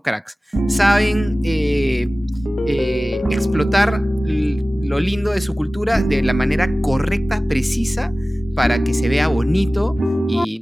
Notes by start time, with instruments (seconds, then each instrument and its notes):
0.53 fingered electric bass A#1, tine electric piano G#3 C4 C#4
0.59 tine electric piano F4
2.46 tine electric piano D#4 G#4
2.58 tine electric piano F4 A#4
2.79 tine electric piano G4 C5
3.13 tine electric piano G#4 C#5
3.23 fingered electric bass C2, tine electric piano G#3 A#3 E4
3.28 tine electric piano G4
5.92 fingered electric bass F1, tine electric piano G3 C4 D#4
5.98 tine electric piano G#3 G4
8.62 fingered electric bass C2, tine electric piano A#3 D4 D#4
8.67 tine electric piano G4
9.97 tine electric piano F2 A3 C4 D#4
10.02 tine electric piano G4
10.35 flugelhorn F4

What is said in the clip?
cracks. Saben eh, eh, explotar lo lindo de su cultura de la manera correcta, precisa, para que se vea bonito y